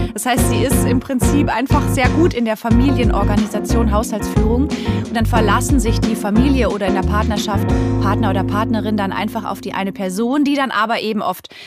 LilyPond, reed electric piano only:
\new Staff \with { instrumentName = "Reed electric piano" } { \time 4/4 \key aes \mixolydian \tempo 4 = 90 r8 <ges bes c' f'>8 <ges bes c' f'>8 r16 <ges bes c' f'>8 r4. r16 | r16 <ges bes c' f'>8. r16 <ges bes c' f'>16 <ges bes c' ees'>8. r16 <ges bes c' aes'>4 r8 | <ges bes c' f'>8. r16 <ges bes c' f'>16 r16 <ges bes c' f'>8 r16 <ges bes c' f'>4~ <ges bes c' f'>16 <ges bes c' f'>8~ | <ges bes c' f'>1 | }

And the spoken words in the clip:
Das heißt, sie ist im Prinzip einfach sehr gut in der Familienorganisation, Haushaltsführung. Und dann verlassen sich die Familie oder in der Partnerschaft Partner oder Partnerin dann einfach auf die eine Person, die dann aber eben oft